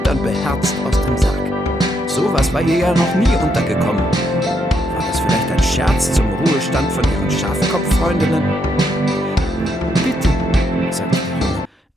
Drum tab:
TB |x-x-x-x-x---x-x-|x-x-x-x-x---x-x-|x-x-x-x-x---x-x-|x-x-x-x-x---x-x-|
SD |----o-------o---|----o-------o---|----o-------o---|----o-------o---|
FT |o--o--oo---o----|o--o--oo---o----|o--o--oo------o-|o--o--oo---o----|
BD |o-----o-o-------|o-----o---------|o-----o-o-o-----|o-----o---------|

TB |x-x-x-x-x---x-x-|
SD |----o-------o---|
FT |o--o--oo------o-|
BD |o-----o-o-------|